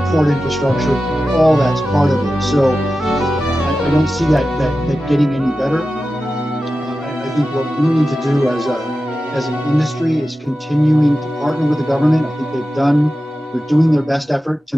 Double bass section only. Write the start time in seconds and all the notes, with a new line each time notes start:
Already playing: F#1
0.30 F#1
0.69 B1
1.08 B1
1.48 B1
1.85 G1
2.23 G1
2.62 G1
3.00 F#1
3.39 E1
3.79 F#1
4.18 B1
4.58 B1
4.98 B1